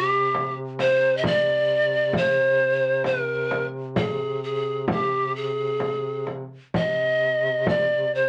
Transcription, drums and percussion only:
0.35 frame drum
0.79 frame drum
1.24 frame drum
2.13 frame drum
3.04 frame drum
3.51 frame drum
3.96 frame drum
4.88 frame drum
5.80 frame drum
6.27 frame drum
6.74 frame drum
7.67 frame drum

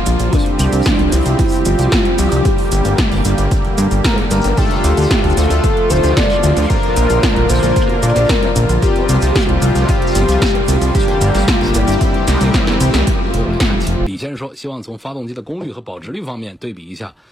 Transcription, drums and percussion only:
0.06 closed hi-hat, shaker
0.20 closed hi-hat, shaker
0.33 kick, closed hi-hat, shaker
0.46 closed hi-hat
0.59 closed hi-hat, shaker
0.73 closed hi-hat, shaker
0.86 kick, snare, closed hi-hat, shaker
0.99 closed hi-hat
1.12 closed hi-hat, shaker
1.26 closed hi-hat, shaker
1.39 kick, closed hi-hat, shaker
1.52 closed hi-hat
1.65 closed hi-hat, shaker
1.79 closed hi-hat, shaker
1.92 kick, snare, closed hi-hat, shaker
2.05 closed hi-hat
2.18 closed hi-hat, shaker
2.32 closed hi-hat, shaker
2.45 kick, closed hi-hat, shaker
2.58 closed hi-hat
2.72 closed hi-hat, shaker
2.85 closed hi-hat, shaker
2.98 kick, snare, closed hi-hat, shaker
3.12 closed hi-hat
3.25 closed hi-hat, shaker
3.38 closed hi-hat, shaker
3.51 kick, closed hi-hat, shaker
3.65 closed hi-hat
3.78 closed hi-hat, shaker
3.91 closed hi-hat, shaker
4.04 kick, snare, closed hi-hat, shaker
4.18 closed hi-hat
4.31 closed hi-hat, shaker
4.44 closed hi-hat, shaker
4.57 kick, closed hi-hat, shaker
4.71 closed hi-hat
4.84 closed hi-hat, shaker
4.97 closed hi-hat, shaker
5.11 kick, snare, closed hi-hat, shaker
5.24 closed hi-hat
5.37 closed hi-hat, shaker
5.50 closed hi-hat, shaker
5.64 kick, closed hi-hat, shaker
5.77 closed hi-hat
5.90 closed hi-hat, shaker
6.04 closed hi-hat, shaker
6.17 kick, snare, closed hi-hat, shaker
6.30 closed hi-hat
6.43 closed hi-hat, shaker
6.57 closed hi-hat, shaker
6.70 kick, closed hi-hat, shaker
6.83 closed hi-hat
6.96 closed hi-hat, shaker
7.10 closed hi-hat, shaker
7.23 kick, snare, closed hi-hat, shaker
7.36 closed hi-hat
7.50 closed hi-hat, shaker
7.63 closed hi-hat, shaker
7.76 kick, closed hi-hat, shaker
7.89 closed hi-hat
8.03 closed hi-hat, shaker
8.16 closed hi-hat, shaker
8.29 kick, snare, closed hi-hat, shaker
8.43 closed hi-hat
8.56 closed hi-hat, shaker
8.69 closed hi-hat, shaker
8.82 kick, closed hi-hat, shaker
8.96 closed hi-hat
9.09 closed hi-hat, shaker
9.22 closed hi-hat, shaker
9.35 kick, snare, closed hi-hat, shaker
9.49 closed hi-hat
9.62 closed hi-hat, shaker
9.75 closed hi-hat, shaker
9.89 kick, closed hi-hat, shaker
10.02 closed hi-hat
10.15 closed hi-hat, shaker
10.29 closed hi-hat, shaker
10.42 kick, snare, closed hi-hat, shaker
10.55 closed hi-hat
10.68 closed hi-hat, shaker
10.82 closed hi-hat, shaker
10.95 kick, closed hi-hat, shaker
11.08 closed hi-hat
11.21 closed hi-hat, shaker
11.35 snare, closed hi-hat, shaker
11.48 kick, snare, closed hi-hat, shaker
11.61 closed hi-hat
11.74 closed hi-hat, shaker
11.88 closed hi-hat, shaker
12.01 kick, closed hi-hat, shaker
12.14 closed hi-hat
12.28 snare, closed hi-hat, shaker
12.41 closed hi-hat, shaker
12.54 kick, snare, closed hi-hat, shaker
12.67 snare, closed hi-hat
12.80 closed hi-hat, shaker
12.94 snare, closed hi-hat, shaker
13.07 kick, closed hi-hat
13.34 closed hi-hat
13.60 kick, snare, closed hi-hat
13.87 closed hi-hat

